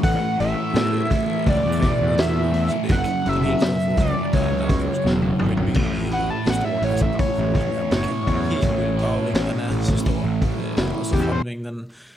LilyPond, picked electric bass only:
\new Staff \with { instrumentName = "Picked electric bass" } { \clef bass \time 4/4 \key a \major \tempo 4 = 84 a,,16 r16 a,,16 r16 a,8 r8 cis,16 e,8 e,4~ e,16 | fis,,16 r16 fis,,8 r8 cis,16 r16 cis,4 e,,8 gis,,8 | a,,4 a,,16 r16 a,,8 r16 a,,8 r16 fis,,16 r16 e,8 | a,,4 a,,16 r16 a,,8 r16 a,,8 r16 fis,,16 r16 e,8 | }